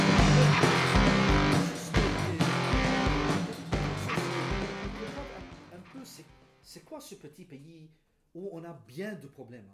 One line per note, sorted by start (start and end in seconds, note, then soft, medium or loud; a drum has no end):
0.00 0.15 G2 medium
0.00 0.15 D3 medium
0.00 0.17 G3 medium
0.09 snare medium
0.16 0.26 G2 loud
0.16 0.26 D3 loud
0.16 kick loud
0.16 snare loud
0.16 crash loud
0.20 tambourine soft
0.27 0.47 G2 medium
0.27 0.47 D3 medium
0.41 tambourine medium
0.61 0.95 F2 loud
0.61 0.93 C3 loud
0.61 0.94 F3 loud
0.61 snare loud
0.61 open hi-hat medium
0.61 tambourine loud
0.75 tambourine medium
0.86 tambourine medium
0.94 1.28 C3 medium
0.94 1.27 G3 medium
0.94 1.28 C4 loud
0.94 kick loud
0.98 tambourine soft
1.06 snare loud
1.06 open hi-hat medium
1.21 tambourine soft
1.28 1.51 G2 medium
1.28 1.51 D3 loud
1.28 1.51 G3 loud
1.28 kick loud
1.28 tambourine soft
1.52 snare loud
1.52 open hi-hat medium
1.52 tambourine loud
1.75 tambourine medium
1.87 tambourine soft
1.94 2.06 G2 medium
1.94 2.06 D3 loud
1.94 kick loud
1.94 snare loud
1.94 open hi-hat medium
1.94 tambourine soft
2.07 2.25 G2 medium
2.07 2.25 D3 medium
2.19 tambourine medium
2.40 2.73 F2 medium
2.40 2.71 C3 loud
2.40 2.74 F3 loud
2.40 snare loud
2.40 open hi-hat medium
2.40 tambourine loud
2.52 tambourine medium
2.64 tambourine medium
2.72 3.06 C3 medium
2.72 3.07 G3 loud
2.72 3.07 C4 loud
2.72 kick loud
2.72 tambourine soft
2.83 snare loud
2.83 open hi-hat medium
2.97 tambourine soft
3.06 3.29 G2 medium
3.06 3.30 D3 loud
3.06 3.30 G3 loud
3.06 kick loud
3.06 tambourine soft
3.28 snare loud
3.28 open hi-hat medium
3.28 tambourine medium
3.53 tambourine medium
3.65 tambourine soft
3.72 3.84 G2 loud
3.72 3.84 D3 loud
3.72 kick loud
3.72 snare loud
3.72 open hi-hat medium
3.76 tambourine soft
3.85 4.03 G2 medium
3.85 4.03 D3 medium
3.97 tambourine medium
4.16 4.50 F2 loud
4.16 4.49 C3 loud
4.16 4.50 F3 loud
4.16 snare loud
4.16 open hi-hat medium
4.16 tambourine loud
4.31 tambourine medium
4.41 tambourine medium
4.50 4.82 C3 medium
4.50 4.84 G3 loud
4.50 4.85 C4 loud
4.50 kick loud
4.61 snare loud
4.61 open hi-hat medium
4.77 tambourine soft
4.82 4.94 G2 loud
4.82 4.94 D3 loud
4.82 kick loud
4.87 tambourine soft
4.95 5.17 C#3 medium
4.95 5.17 G#3 loud
4.95 5.18 C#4 loud
5.06 snare loud
5.06 open hi-hat medium
5.06 tambourine loud
5.17 5.39 C3 medium
5.17 5.39 G3 medium
5.17 5.38 C4 loud
5.17 kick loud
5.39 5.50 F3 loud
5.39 5.50 C4 loud
5.39 kick loud
5.39 tambourine soft
5.49 5.58 G2 loud
5.49 5.59 D3 loud
5.49 kick loud
5.49 snare loud
5.49 open hi-hat medium
5.49 tambourine soft
5.60 5.79 G2 medium
5.60 5.79 D3 medium
5.60 tambourine soft
5.74 tambourine medium
5.84 tambourine soft
5.93 6.27 F2 loud
5.93 6.26 C3 loud
5.93 6.27 F3 loud
5.93 open hi-hat medium
5.93 tambourine loud
5.98 snare loud
6.06 tambourine medium
6.17 tambourine medium
6.28 6.61 C3 medium
6.28 6.61 G3 medium
6.28 6.61 C4 loud
6.28 kick loud
6.41 snare loud
6.41 open hi-hat medium
6.50 tambourine soft
6.61 6.72 G2 medium
6.61 6.71 D3 loud
6.61 kick loud
6.61 tambourine soft
6.71 6.93 C#3 medium
6.71 6.93 G#3 medium
6.71 6.94 C#4 loud
6.71 tambourine soft
6.83 open hi-hat medium
6.83 tambourine loud
6.87 snare loud
6.93 7.15 C3 medium
6.93 7.15 G3 medium
6.93 7.14 C4 loud
6.93 kick loud
7.06 tambourine medium
7.15 7.27 F3 medium
7.15 7.27 C4 medium
7.15 kick loud
7.15 tambourine soft